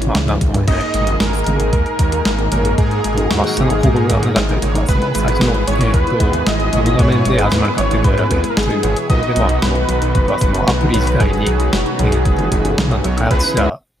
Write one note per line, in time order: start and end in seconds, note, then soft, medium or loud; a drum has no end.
0.00 0.11 G#1 medium
0.00 0.64 C#3 medium
0.00 0.64 E3 medium
0.00 0.64 G#3 medium
0.00 0.65 C#4 medium
0.00 0.64 E4 medium
0.00 0.11 E4 medium
0.00 closed hi-hat medium
0.15 0.37 C#2 loud
0.15 0.24 G#3 loud
0.15 snare loud
0.15 closed hi-hat medium
0.15 high tom medium
0.28 0.37 D#4 medium
0.28 closed hi-hat soft
0.28 high tom medium
0.41 0.64 C#2 medium
0.41 0.50 G#3 medium
0.41 kick loud
0.41 closed hi-hat medium
0.54 0.64 D#4 medium
0.54 closed hi-hat medium
0.54 mid tom medium
0.67 0.79 G#1 loud
0.67 1.96 G#2 medium
0.67 4.85 A#2 medium
0.67 4.85 D#3 medium
0.67 9.06 G#3 medium
0.67 0.77 G#3 medium
0.67 1.96 A#3 medium
0.67 4.84 D#4 medium
0.67 1.96 D#4 medium
0.67 2.76 G#4 medium
0.67 1.96 G#4 medium
0.67 1.96 A#4 loud
0.67 1.17 D#5 loud
0.67 kick loud
0.67 closed hi-hat medium
0.67 crash loud
0.81 0.90 D#4 medium
0.81 closed hi-hat soft
0.94 1.16 G#1 loud
0.94 1.06 G#3 loud
0.94 closed hi-hat loud
1.07 1.16 G#4 medium
1.07 closed hi-hat medium
1.20 1.43 G#1 medium
1.20 1.29 G#3 loud
1.20 1.69 A#4 loud
1.20 snare loud
1.20 closed hi-hat medium
1.33 1.42 D#4 medium
1.33 closed hi-hat soft
1.46 1.58 G#1 medium
1.46 1.56 G#3 medium
1.46 closed hi-hat loud
1.60 1.71 G#1 loud
1.60 1.69 D#4 medium
1.60 closed hi-hat medium
1.73 1.84 D#2 loud
1.73 1.85 G#3 loud
1.73 2.48 A#4 loud
1.73 kick loud
1.73 closed hi-hat medium
1.86 1.95 G#4 medium
1.86 closed hi-hat soft
1.99 2.22 D#2 medium
1.99 2.49 G#2 medium
1.99 2.08 G#3 loud
1.99 2.49 A#3 medium
1.99 2.49 D#4 medium
1.99 2.49 G#4 medium
1.99 2.49 A#4 medium
1.99 kick loud
1.99 closed hi-hat loud
2.12 2.21 D#4 medium
2.12 closed hi-hat medium
2.25 2.48 G#1 medium
2.25 2.35 G#3 medium
2.25 snare loud
2.25 closed hi-hat medium
2.39 2.48 D#4 medium
2.39 closed hi-hat soft
2.52 2.74 G#1 medium
2.52 2.75 G#2 medium
2.52 2.64 G#3 loud
2.52 2.75 A#3 medium
2.52 2.75 D#4 medium
2.52 2.75 G#4 medium
2.52 2.80 A#4 loud
2.52 2.75 C#5 medium
2.52 closed hi-hat medium
2.65 2.74 G#4 medium
2.65 closed hi-hat medium
2.78 4.06 G#2 loud
2.78 3.00 G#2 medium
2.78 2.87 G#3 loud
2.78 4.06 A#3 medium
2.78 4.06 D#4 medium
2.78 4.06 G#4 medium
2.78 3.32 G#4 loud
2.78 4.06 A#4 loud
2.78 4.86 A#4 medium
2.78 kick loud
2.78 closed hi-hat medium
2.91 3.00 D#4 medium
2.91 closed hi-hat soft
3.04 3.27 G#1 medium
3.04 3.14 G#3 medium
3.04 closed hi-hat loud
3.18 3.27 D#4 medium
3.18 closed hi-hat medium
3.31 3.42 D#2 medium
3.31 3.43 G#3 loud
3.31 3.56 F#4 medium
3.31 snare loud
3.31 closed hi-hat medium
3.44 3.53 G#4 medium
3.44 closed hi-hat soft
3.57 3.68 G#1 loud
3.57 3.66 G#3 loud
3.57 4.58 G#4 medium
3.57 closed hi-hat loud
3.70 3.81 G#1 medium
3.70 3.79 D#4 medium
3.70 closed hi-hat medium
3.83 4.06 G#2 medium
3.83 3.92 G#3 medium
3.83 kick loud
3.83 closed hi-hat medium
3.96 4.06 D#4 medium
3.96 closed hi-hat soft
4.10 4.59 G#2 medium
4.10 4.32 G#2 medium
4.10 4.22 G#3 loud
4.10 4.59 A#3 medium
4.10 4.59 D#4 medium
4.10 4.59 G#4 medium
4.10 4.59 A#4 medium
4.10 kick medium
4.10 closed hi-hat loud
4.23 4.32 G#4 medium
4.23 closed hi-hat medium
4.36 4.58 G#1 loud
4.36 4.45 G#3 loud
4.36 snare loud
4.36 closed hi-hat medium
4.49 4.58 D#4 medium
4.49 closed hi-hat soft
4.62 4.85 G#1 medium
4.62 4.71 G#3 medium
4.62 4.85 A#3 medium
4.62 4.85 D#4 medium
4.62 4.85 G#4 medium
4.62 4.85 C#5 medium
4.62 closed hi-hat loud
4.75 4.85 D#4 medium
4.75 closed hi-hat medium
4.89 5.00 G#1 loud
4.89 6.17 G#2 loud
4.89 9.06 B2 medium
4.89 9.06 E3 medium
4.89 5.01 G#3 loud
4.89 6.17 B3 medium
4.89 9.06 E4 medium
4.89 6.17 E4 medium
4.89 6.17 G#4 medium
4.89 9.06 G#4 medium
4.89 6.17 B4 loud
4.89 5.13 B4 loud
4.89 kick loud
4.89 closed hi-hat medium
5.02 5.11 G#4 medium
5.02 closed hi-hat soft
5.15 5.37 G#1 loud
5.15 5.24 G#3 loud
5.15 5.64 B4 loud
5.15 closed hi-hat loud
5.28 5.37 E4 medium
5.28 closed hi-hat medium
5.41 5.64 G#1 medium
5.41 5.50 G#3 medium
5.41 snare loud
5.41 closed hi-hat medium
5.54 5.63 E4 medium
5.54 closed hi-hat soft
5.67 5.79 G#1 medium
5.67 5.80 G#3 loud
5.67 5.92 C#5 loud
5.67 closed hi-hat loud
5.81 5.92 G#1 loud
5.81 5.90 G#4 medium
5.81 closed hi-hat medium
5.94 6.05 D#2 loud
5.94 6.03 G#3 loud
5.94 6.48 B4 loud
5.94 kick loud
5.94 closed hi-hat medium
6.07 6.16 E4 medium
6.07 closed hi-hat soft
6.20 6.43 D#2 medium
6.20 6.70 G#2 medium
6.20 6.29 G#3 medium
6.20 6.70 B3 medium
6.20 6.70 E4 medium
6.20 6.70 G#4 medium
6.20 6.70 B4 medium
6.20 kick loud
6.20 closed hi-hat medium
6.33 6.42 E4 medium
6.33 closed hi-hat medium
6.46 6.69 G#1 loud
6.46 6.59 G#3 loud
6.46 7.00 D#5 loud
6.46 snare loud
6.46 closed hi-hat medium
6.60 6.69 G#4 medium
6.60 closed hi-hat soft
6.73 6.95 G#1 medium
6.73 6.96 G#2 medium
6.73 6.82 G#3 loud
6.73 6.96 B3 medium
6.73 6.96 E4 medium
6.73 6.96 G#4 medium
6.73 6.96 C#5 medium
6.73 closed hi-hat medium
6.86 6.95 E4 medium
6.86 closed hi-hat medium
6.99 8.27 G#2 loud
6.99 7.21 G#2 medium
6.99 7.08 G#3 medium
6.99 8.27 B3 medium
6.99 8.27 E4 medium
6.99 8.27 G#4 medium
6.99 8.27 B4 loud
6.99 7.40 C#5 loud
6.99 kick loud
6.99 closed hi-hat medium
7.12 7.21 E4 medium
7.12 closed hi-hat soft
7.25 7.48 G#1 medium
7.25 7.38 G#3 loud
7.25 closed hi-hat medium
7.38 7.48 G#4 medium
7.38 7.77 B4 loud
7.38 closed hi-hat medium
7.52 7.63 D#2 medium
7.52 7.61 G#3 loud
7.52 snare loud
7.52 closed hi-hat medium
7.65 7.74 E4 medium
7.65 closed hi-hat soft
7.78 7.89 G#1 loud
7.78 7.87 G#3 medium
7.78 8.06 C#5 loud
7.78 closed hi-hat medium
7.91 8.02 G#1 medium
7.91 8.00 E4 medium
7.91 closed hi-hat medium
8.04 8.27 G#2 medium
8.04 8.17 G#3 loud
8.04 8.49 B4 loud
8.04 kick loud
8.04 closed hi-hat soft
8.17 8.27 G#4 medium
8.17 closed hi-hat soft
8.31 8.42 D#2 loud
8.31 8.80 G#2 medium
8.31 8.42 G#3 loud
8.31 8.80 B3 medium
8.31 8.80 E4 medium
8.31 8.80 G#4 medium
8.31 8.80 B4 medium
8.31 kick medium
8.31 closed hi-hat medium
8.44 8.53 G#3 medium
8.44 closed hi-hat medium
8.50 8.58 A#4 medium
8.57 8.68 G#1 loud
8.57 8.96 G#4 loud
8.57 8.69 G#4 medium
8.57 snare loud
8.57 closed hi-hat medium
8.70 8.83 G#3 loud
8.70 closed hi-hat soft
8.83 8.95 G#1 medium
8.83 9.06 B2 medium
8.83 9.06 B3 medium
8.83 9.06 E4 medium
8.83 9.06 G#4 medium
8.83 8.89 B4 medium
8.83 9.06 C#5 medium
8.83 closed hi-hat medium
8.96 9.06 G#4 medium
8.96 closed hi-hat medium
9.09 9.21 B1 loud
9.09 10.38 B2 loud
9.09 13.27 B2 medium
9.09 13.27 D#3 medium
9.09 9.19 F#3 loud
9.09 13.27 F#3 medium
9.09 10.38 B3 medium
9.09 10.38 D#4 medium
9.09 11.18 D#4 medium
9.09 10.38 F#4 medium
9.09 13.27 F#4 medium
9.09 10.38 B4 loud
9.09 9.58 D#5 loud
9.09 kick loud
9.09 closed hi-hat medium
9.23 9.32 D#4 medium
9.23 closed hi-hat soft
9.36 9.58 B1 loud
9.36 9.45 F#3 medium
9.36 closed hi-hat medium
9.49 9.58 D#4 medium
9.49 closed hi-hat soft
9.62 9.85 B1 medium
9.62 9.75 F#3 loud
9.62 10.11 B4 loud
9.62 snare loud
9.62 closed hi-hat medium
9.75 9.85 F#4 medium
9.75 closed hi-hat soft
9.89 10.00 B1 medium
9.89 9.98 F#3 loud
9.89 closed hi-hat medium
10.02 10.13 B1 loud
10.02 10.11 D#4 medium
10.02 closed hi-hat medium
10.15 10.26 F#1 loud
10.15 10.24 F#3 medium
10.15 10.90 B4 loud
10.15 kick loud
10.15 closed hi-hat soft
10.28 10.37 D#4 medium
10.28 closed hi-hat soft
10.41 10.64 F#1 medium
10.41 10.91 B2 medium
10.41 10.54 F#3 loud
10.41 10.91 B3 medium
10.41 10.91 D#4 medium
10.41 10.91 F#4 medium
10.41 10.91 B4 medium
10.41 kick loud
10.41 closed hi-hat medium
10.54 10.64 F#4 medium
10.54 closed hi-hat medium
10.68 10.90 B1 medium
10.68 10.77 F#3 loud
10.68 snare loud
10.68 closed hi-hat medium
10.81 10.90 D#4 medium
10.81 closed hi-hat soft
10.94 11.16 B1 medium
10.94 11.17 B2 medium
10.94 11.03 F#3 medium
10.94 11.17 B3 medium
10.94 11.17 D#4 medium
10.94 11.17 F#4 medium
10.94 11.22 B4 loud
10.94 11.17 C#5 medium
10.94 closed hi-hat medium
11.07 11.16 D#4 medium
11.07 closed hi-hat medium
11.20 11.43 F#1 medium
11.20 12.49 B2 loud
11.20 11.33 F#3 loud
11.20 12.49 B3 medium
11.20 13.29 C#4 medium
11.20 12.49 D#4 medium
11.20 12.49 F#4 medium
11.20 11.74 G#4 loud
11.20 12.49 B4 loud
11.20 kick loud
11.20 closed hi-hat medium
11.33 11.42 F#4 medium
11.33 closed hi-hat soft
11.46 11.69 B1 medium
11.46 11.56 F#3 loud
11.46 closed hi-hat medium
11.60 11.69 D#4 medium
11.60 closed hi-hat soft
11.73 11.84 F#1 medium
11.73 11.82 F#3 medium
11.73 12.00 F#4 medium
11.73 snare loud
11.73 closed hi-hat medium
11.86 11.95 D#4 medium
11.86 closed hi-hat soft
11.99 12.10 B1 loud
11.99 12.12 F#3 loud
11.99 13.04 G#4 medium
11.99 closed hi-hat medium
12.12 12.23 B1 medium
12.12 12.21 F#4 medium
12.12 closed hi-hat medium
12.25 12.48 F#1 medium
12.25 12.35 F#3 loud
12.25 kick loud
12.25 closed hi-hat soft
12.39 12.48 D#4 medium
12.39 closed hi-hat soft
12.52 12.74 F#1 medium
12.52 13.01 B2 medium
12.52 12.61 F#3 medium
12.52 13.01 B3 medium
12.52 13.01 D#4 medium
12.52 13.01 F#4 medium
12.52 13.01 B4 medium
12.52 kick medium
12.52 closed hi-hat medium
12.65 12.74 D#4 medium
12.65 closed hi-hat medium
12.78 13.00 B1 loud
12.78 12.91 F#3 loud
12.78 snare loud
12.78 closed hi-hat soft
12.91 13.00 F#4 medium
12.91 closed hi-hat soft
13.04 13.27 B1 medium
13.04 13.13 F#3 loud
13.04 13.28 B3 medium
13.04 13.28 D#4 medium
13.04 13.28 F#4 medium
13.04 13.28 C#5 medium
13.04 closed hi-hat medium
13.18 13.27 D#4 medium
13.18 closed hi-hat medium
13.30 13.42 C#2 loud
13.30 13.70 C#3 loud
13.30 13.70 C#3 medium
13.30 13.70 E3 medium
13.30 13.40 G#3 medium
13.30 13.70 G#3 medium
13.30 13.70 C#4 medium
13.30 13.70 D#4 medium
13.30 13.70 E4 medium
13.30 13.70 G#4 loud
13.30 13.55 B4 loud
13.30 13.70 D#5 medium
13.30 kick loud
13.30 closed hi-hat soft
13.44 13.53 D#4 medium
13.44 closed hi-hat soft
13.57 13.70 C#2 loud
13.57 13.69 G#3 loud
13.57 13.70 B4 loud
13.57 closed hi-hat medium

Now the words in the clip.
まあ、なんとも言えない金額ですけど、うんと、まあ、下の広告がなかったりとか、その最初の、えっと、どの画面で始まるかっていうのを選べるというところで、まあ、この、あとはそのアプリ自体に、えっと、なんだろう、開発者